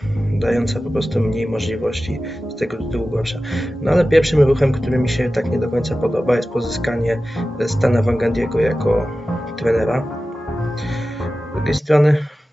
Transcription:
0.02 analog synth bass G#1, string machine C4 A#4 G5, clean electric guitar C4 G4 A#4
0.16 analog synth bass G#1, analog polysynth G#3 A#3 C4 G4
0.40 analog synth bass D#1
0.50 analog polysynth G#3 A#3 C4 G4, muted clean electric guitar stroke
0.64 analog synth bass G#1
0.74 clean electric guitar C4 G4 A#4
0.88 analog synth bass D#2
0.98 analog polysynth G#3 A#3 C4 G4
1.12 analog synth bass G#2, analog polysynth A#3 C#4 G#4 C5
1.22 analog synth bass A#1, clean electric guitar C#4 G#4 C5, string machine C5 G#5
1.60 analog synth bass F2, analog polysynth A#3 C#4 G#4 C5, clean electric guitar C#4 G#4 C5
1.94 analog synth bass D#2, string machine F4 C#5, clean electric guitar F4 G#4 C#5
2.08 analog synth bass D#2, analog polysynth G#3 C#4 D#4 F4
2.18 analog polysynth G#3 C#4 D#4 F4
2.42 analog polysynth G#3 C#4 D#4 F4, muted clean electric guitar stroke
2.66 clean electric guitar F4 G#4 C#5
2.79 analog synth bass D#1, analog polysynth G#3 C#4 D#4 F4
2.90 analog synth bass A#1, string machine C#4 C5, clean electric guitar C#4 G#4 C5
3.14 analog synth bass A#1
3.51 analog synth bass F2, analog polysynth A#3 C4 C#4 G#4, clean electric guitar C#4 G#4 C5
3.86 analog synth bass G#1, string machine C4 A#4, clean electric guitar C4 G4 A#4
3.99 analog synth bass G#1, analog polysynth G#3 A#3 C4 G4
4.24 analog synth bass D#1
4.34 analog synth bass D#2, analog polysynth G#3 A#3 C4, clean electric guitar G#5, muted clean electric guitar stroke
4.48 analog synth bass G#1, clean electric guitar G5
4.58 clean electric guitar C4 G4 A#4 F5
4.82 analog synth bass D#1, analog polysynth G#3 A#3 C4 G4, clean electric guitar D#5
4.95 analog polysynth A#3 C#4 G#4 C5
5.06 analog synth bass A#1, clean electric guitar C#4 G#4 C5, string machine C5 G#5
5.44 analog synth bass F2, analog polysynth A#3 C#4 G#4 C5, clean electric guitar C#4 G#4 C5
5.78 analog synth bass D#2, string machine F4 C#5, clean electric guitar F4 G#4 C#5
5.92 analog synth bass D#2, analog polysynth G#3 C#4 D#4 F4
6.02 analog polysynth G#3 C#4 D#4 F4
6.26 analog polysynth G#3 C#4 D#4 F4, muted clean electric guitar stroke
6.50 clean electric guitar F4 G#4 A#4
6.64 analog synth bass D#1, analog polysynth G#3 C#4 D#4 F4
6.74 analog synth bass A#1, string machine C#4 C5, clean electric guitar C#4 G#4 C5
6.98 analog synth bass A#1
7.36 analog synth bass F2, analog polysynth A#3 C4 C#4 G#4, clean electric guitar C#4 G#4 C5
7.70 analog synth bass G#1, string machine C4 A#4 G5, clean electric guitar C4 G4 A#4
7.83 analog synth bass G#1, analog polysynth G#3 A#3 C4 G4
8.08 analog synth bass D#1
8.18 analog polysynth G#3 A#3 C4 G4, muted clean electric guitar stroke
8.31 analog synth bass G#1
8.42 clean electric guitar C4 G4 A#4
8.56 analog synth bass D#2
8.66 analog polysynth G#3 A#3 C4 G4
8.80 analog synth bass G#2, analog polysynth A#3 C#4 G#4 C5
8.90 analog synth bass A#1, clean electric guitar C#4 G#4 C5, string machine C5 G#5
9.28 analog synth bass F2, analog polysynth A#3 C#4 G#4 C5, clean electric guitar C#4 G#4 C5
9.62 analog synth bass D#2, string machine F4 C#5 G#5, clean electric guitar F4 G#4 C#5
9.75 analog synth bass D#2, analog polysynth G#3 C#4 D#4 F4
9.86 analog polysynth G#3 C#4 D#4 F4
10.10 analog polysynth G#3 C#4 D#4 F4, muted clean electric guitar stroke
10.34 clean electric guitar F4 G#4 C#5
10.47 analog synth bass D#1, analog polysynth G#3 C#4 D#4 F4
10.58 analog synth bass A#1, string machine C#4 C5, clean electric guitar C#4 G#4 C5
10.82 analog synth bass A#1
11.20 analog synth bass F2, analog polysynth A#3 C4 C#4 G#4, clean electric guitar C#4 G#4 C5
11.54 analog synth bass G#1, string machine C4 A#4 G5, clean electric guitar C4 G4 A#4
11.68 analog synth bass G#1, analog polysynth G#3 A#3 C4 G4

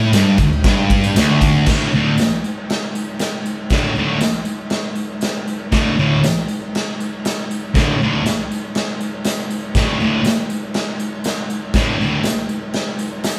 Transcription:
Already playing: distorted electric guitar A2
0.13 distorted electric guitar G2, snare, ride, tambourine
0.38 distorted electric guitar D2, kick, ride, tambourine
0.53 tambourine
0.64 distorted electric guitar G2, kick, snare, ride
0.90 kick, ride
1.04 tambourine
1.16 distorted electric guitar D2, snare, ride, tambourine
1.41 kick, ride, tambourine
1.66 distorted electric guitar D2 A2 D3, kick, snare, crash, tambourine
1.93 distorted electric guitar D2 A2 D3, tambourine
2.18 snare, tambourine, crash
2.44 tambourine
2.70 snare, crash
2.95 tambourine
3.19 snare, tambourine, crash
3.46 tambourine
3.70 distorted electric guitar D2 A2 D3, kick, snare, tambourine, crash
3.95 distorted electric guitar D2 A2 D3, tambourine
4.21 snare, tambourine, crash
4.45 tambourine
4.70 snare, crash
4.96 tambourine
5.21 snare, tambourine, crash
5.48 tambourine
5.72 distorted electric guitar D2 A2 D3, kick, snare, tambourine, crash
5.98 distorted electric guitar D2 A2 D3, tambourine
6.24 snare, tambourine, crash
6.48 tambourine
6.75 snare, crash
7.00 tambourine
7.25 snare, tambourine, crash
7.51 tambourine
7.74 distorted electric guitar D2 A2 D3, kick, snare, tambourine, crash
8.01 distorted electric guitar D2 A2 D3, tambourine
8.26 snare, tambourine, crash
8.51 tambourine
8.75 snare, crash
9.01 tambourine
9.24 snare, tambourine, crash
9.50 tambourine
9.75 distorted electric guitar D2 A2 D3, kick, snare, tambourine, crash
9.99 distorted electric guitar D2 A2 D3, tambourine
10.25 snare, tambourine, crash
10.50 tambourine
10.74 snare, crash
10.99 tambourine
11.24 snare, tambourine, crash
11.50 tambourine
11.74 distorted electric guitar D2 A2 D3, kick, snare, tambourine, crash
11.99 distorted electric guitar D2 A2 D3, tambourine
12.23 snare, tambourine, crash
12.49 tambourine
12.74 snare, crash
12.99 tambourine
13.24 snare, tambourine, crash

